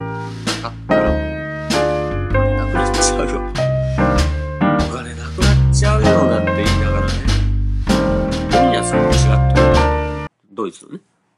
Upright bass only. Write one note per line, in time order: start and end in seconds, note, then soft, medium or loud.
0.00 1.03 A1 medium
1.06 2.07 D2 medium
2.11 2.30 F#1 medium
2.30 3.50 G1 medium
3.55 4.15 C2 medium
4.16 4.76 D2 medium
4.79 5.39 D#2 medium
5.40 6.00 C2 medium
6.02 6.62 F2 medium
6.63 7.24 F1 medium
7.25 7.85 G1 medium
7.87 8.06 A1 medium
8.06 8.28 F1 medium
8.28 8.48 D#1 medium
8.49 9.09 A#1 medium
9.10 9.71 C2 loud
9.71 10.27 D2 medium